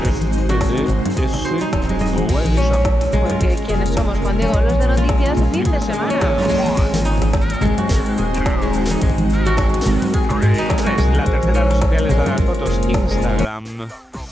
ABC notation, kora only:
X:1
M:4/4
L:1/16
Q:"Swing 16ths" 1/4=107
K:Bbm
V:1 name="Kora"
A, z2 G A, z3 A z c E E A, e z | A,2 D4 A, F A,2 A z2 A, z D | A, z2 F A, z3 A2 A, D A, F A, z | A,2 E4 A, G A,2 A z2 A, z E |
A, z2 G A, z3 A2 A, E A, G A, z | A,2 D4 A, F A,2 A z2 A, z D |]